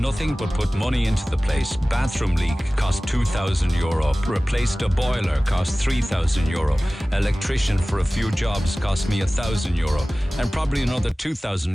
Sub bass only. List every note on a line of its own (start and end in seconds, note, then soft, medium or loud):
0.06 0.16 F1 medium
0.17 0.28 F1 loud
0.50 0.60 F1 medium
0.61 0.72 F1 loud
0.94 1.04 G1 medium
1.05 1.16 G1 loud
1.39 1.48 G1 medium
1.49 1.60 G1 loud
1.83 1.92 G1 medium
1.93 2.04 G1 loud
2.27 2.37 G1 medium
2.37 2.49 G1 loud
2.71 2.81 G1 medium
2.81 2.93 G1 loud
3.15 3.25 G1 medium
3.26 3.37 G1 medium
3.59 3.69 G1 medium
3.70 3.81 G1 loud
4.03 4.13 G1 medium
4.14 4.25 G1 loud
4.47 4.57 G1 medium
4.58 4.69 G1 loud
4.91 5.01 G1 medium
5.02 5.13 G1 loud
5.36 5.45 G1 medium
5.46 5.57 G1 loud
5.80 5.89 G1 medium
5.90 6.01 G1 loud
6.24 6.34 G1 medium
6.34 6.46 G1 loud
6.68 6.78 G1 medium
6.78 6.90 G1 medium
7.12 7.22 G1 medium
7.22 7.34 G1 loud
7.56 7.66 G1 medium
7.67 7.78 G1 loud
8.00 8.10 F1 medium
8.11 8.22 F1 loud
8.44 8.54 F1 medium
8.55 8.66 F1 loud
8.89 8.98 F1 medium
8.99 9.10 F1 medium
9.33 9.43 F1 medium
9.43 9.55 F1 loud
9.77 9.87 F1 medium
9.87 9.99 F1 loud
10.21 10.31 F1 medium
10.31 10.43 F1 loud
10.65 10.75 F1 medium
10.75 10.87 F1 loud